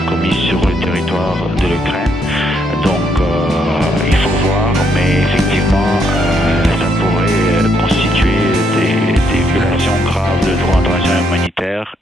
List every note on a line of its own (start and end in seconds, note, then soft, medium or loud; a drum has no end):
0.00 0.27 E2 loud
0.00 1.57 E2 medium
0.00 1.57 B2 medium
0.00 0.93 E3 medium
0.00 0.94 G3 medium
0.00 0.95 B3 medium
0.00 1.56 E4 medium
0.00 0.96 G4 medium
0.00 0.31 E5 medium
0.30 0.61 B1 medium
0.30 0.92 B4 loud
0.30 snare loud
0.30 open hi-hat medium
0.63 1.23 E2 medium
0.63 kick medium
0.93 1.27 E3 medium
0.93 1.26 G3 medium
0.93 1.25 B3 medium
0.93 1.24 G4 medium
0.93 1.38 B4 medium
0.93 open hi-hat soft
1.25 1.56 A1 medium
1.25 1.57 E3 medium
1.25 1.57 G3 medium
1.25 1.56 B3 medium
1.25 1.56 G4 medium
1.57 1.87 D2 medium
1.57 2.20 D3 medium
1.57 2.51 F#3 medium
1.57 2.21 A3 medium
1.57 2.22 D4 medium
1.57 2.52 E4 loud
1.57 2.23 F#4 loud
1.57 2.21 A4 medium
1.57 kick loud
1.57 open hi-hat soft
2.06 kick medium
2.06 snare soft
2.21 2.81 D2 medium
2.21 2.85 D3 medium
2.21 2.55 A3 medium
2.21 2.53 D4 medium
2.21 2.52 F#4 medium
2.21 2.53 A4 medium
2.21 open hi-hat soft
2.53 4.10 D3 medium
2.53 4.10 F#3 medium
2.53 3.48 A3 medium
2.53 3.49 D4 medium
2.53 4.10 E4 medium
2.53 3.50 F#4 medium
2.53 2.86 C5 medium
2.85 3.14 A1 medium
2.85 3.77 D5 medium
2.85 snare loud
2.85 open hi-hat soft
3.17 3.76 D2 medium
3.17 kick medium
3.48 4.10 D3 medium
3.48 3.82 A3 medium
3.48 3.81 D4 medium
3.48 3.79 F#4 medium
3.48 snare medium
3.80 4.09 A1 medium
3.80 4.12 A3 medium
3.80 4.11 D4 medium
3.80 4.10 F#4 medium
3.80 snare medium
3.96 snare medium
4.11 5.35 G1 loud
4.11 4.73 G2 medium
4.11 4.74 D3 medium
4.11 4.75 G3 medium
4.11 4.75 B3 loud
4.11 4.76 D4 loud
4.11 4.76 G4 loud
4.11 kick loud
4.11 crash loud
4.11 tambourine soft
4.42 4.73 G3 medium
4.42 4.74 B3 medium
4.42 4.74 D4 medium
4.42 4.74 G4 medium
4.42 tambourine medium
4.74 5.22 G2 medium
4.74 5.22 D3 medium
4.74 4.92 G3 loud
4.74 4.92 B3 loud
4.74 4.91 D4 loud
4.74 4.90 G4 loud
4.74 5.37 G5 loud
4.74 open hi-hat medium
4.74 tambourine loud
4.91 5.06 G3 medium
4.91 5.06 B3 medium
4.91 5.07 D4 medium
4.91 5.07 G4 medium
5.06 muted clean electric guitar stroke soft
5.06 muted overdriven electric guitar stroke soft
5.06 tambourine medium
5.23 5.55 G3 medium
5.23 5.54 B3 medium
5.23 5.54 D4 medium
5.23 5.52 G4 medium
5.37 5.67 G1 medium
5.37 6.03 G5 loud
5.37 snare loud
5.37 open hi-hat medium
5.37 tambourine medium
5.54 5.68 G3 medium
5.54 5.69 B3 medium
5.54 5.70 D4 medium
5.54 5.71 G4 medium
5.68 5.99 G2 loud
5.68 6.01 G3 medium
5.68 6.02 B3 medium
5.68 6.02 D4 medium
5.68 kick medium
5.68 tambourine soft
5.72 6.03 G4 medium
5.84 6.00 G3 medium
5.84 6.00 B3 medium
5.84 6.01 D4 medium
5.84 6.01 G4 medium
5.84 snare soft
6.00 6.60 G1 loud
6.00 6.48 G2 loud
6.00 6.49 D3 loud
6.00 6.19 G3 loud
6.00 6.18 B3 loud
6.00 6.18 D4 loud
6.00 6.16 G4 loud
6.00 6.67 F5 loud
6.00 open hi-hat medium
6.00 tambourine loud
6.18 6.32 G3 medium
6.18 6.33 B3 medium
6.18 6.34 D4 medium
6.18 6.35 G4 medium
6.32 6.50 G3 medium
6.32 6.49 B3 medium
6.32 6.48 D4 medium
6.32 tambourine medium
6.36 6.47 G4 loud
6.48 6.64 G3 medium
6.48 6.63 B3 medium
6.48 6.63 D4 medium
6.48 6.62 G4 medium
6.64 7.87 A1 loud
6.64 7.26 A2 loud
6.64 7.27 E3 loud
6.64 7.29 C4 loud
6.64 7.28 E4 loud
6.64 7.29 A4 loud
6.64 kick loud
6.64 open hi-hat medium
6.64 tambourine soft
6.68 7.90 E5 loud
6.94 7.25 E3 medium
6.94 7.27 C4 medium
6.94 7.26 E4 medium
6.94 7.27 A4 medium
7.27 7.74 A2 medium
7.27 7.58 E3 medium
7.27 7.45 C4 loud
7.27 7.43 E4 loud
7.27 7.41 A4 loud
7.27 open hi-hat medium
7.27 tambourine loud
7.42 7.59 C4 medium
7.42 7.59 E4 medium
7.42 7.59 A4 medium
7.58 muted clean electric guitar stroke soft
7.58 muted overdriven electric guitar stroke medium
7.58 tambourine medium
7.74 8.07 C4 medium
7.74 8.05 E4 medium
7.74 8.04 A4 medium
7.89 8.19 A1 medium
7.89 8.81 E5 medium
7.89 snare loud
7.89 open hi-hat medium
7.89 tambourine medium
8.05 8.22 C4 medium
8.05 8.22 E4 medium
8.05 8.23 A4 medium
8.21 8.51 A2 loud
8.21 8.52 E3 medium
8.21 8.54 C4 medium
8.21 8.53 E4 medium
8.21 8.54 A4 medium
8.21 kick medium
8.21 tambourine soft
8.36 8.53 C4 medium
8.36 8.52 E4 medium
8.36 8.53 A4 medium
8.36 snare soft
8.52 9.00 A2 loud
8.52 9.13 A2 loud
8.52 8.82 E3 loud
8.52 8.71 C4 loud
8.52 8.68 E4 loud
8.52 8.67 A4 loud
8.52 open hi-hat medium
8.52 tambourine loud
8.68 8.84 C4 medium
8.68 8.84 E4 medium
8.68 8.85 A4 medium
8.84 9.14 E3 medium
8.84 9.02 C4 medium
8.84 9.00 E4 medium
8.84 8.98 A4 medium
8.84 tambourine medium
8.99 9.17 C4 medium
8.99 9.15 E4 medium
8.99 9.14 A4 medium
9.16 10.38 F1 loud
9.16 9.77 F3 loud
9.16 9.78 C4 loud
9.16 9.80 F4 loud
9.16 9.80 G4 loud
9.16 kick loud
9.16 open hi-hat medium
9.16 tambourine soft
9.47 9.78 F3 medium
9.47 9.79 C4 medium
9.47 9.79 F4 medium
9.47 9.79 G4 medium
9.77 10.10 F3 loud
9.77 9.97 C4 loud
9.77 9.96 F4 loud
9.77 9.94 G4 loud
9.77 open hi-hat medium
9.77 tambourine medium
9.94 10.10 C4 medium
9.94 10.10 F4 medium
9.94 10.10 G4 medium
10.10 muted overdriven electric guitar stroke medium
10.10 muted clean electric guitar stroke soft
10.10 tambourine medium
10.24 10.57 C4 medium
10.24 10.56 F4 medium
10.24 10.56 G4 medium
10.42 10.71 F1 medium
10.42 snare loud
10.42 open hi-hat medium
10.42 tambourine medium
10.56 10.71 C4 medium
10.56 10.72 F4 medium
10.56 10.74 G4 medium
10.71 11.02 F2 loud
10.71 11.01 F3 medium
10.71 11.03 C4 medium
10.71 11.04 F4 medium
10.71 11.05 G4 medium
10.71 kick medium
10.71 tambourine soft
10.88 11.03 C4 medium
10.88 11.03 F4 medium
10.88 11.05 G4 medium
10.88 snare soft
11.03 11.47 F2 loud
11.03 11.34 F3 loud
11.03 11.22 C4 loud
11.03 11.20 F4 loud
11.03 11.19 G4 loud
11.03 open hi-hat medium
11.03 tambourine loud
11.20 11.35 C4 medium
11.20 11.37 F4 medium
11.20 11.38 G4 medium
11.35 11.47 F3 medium
11.35 11.47 C4 medium
11.35 11.47 F4 medium
11.35 11.47 G4 medium
11.35 tambourine medium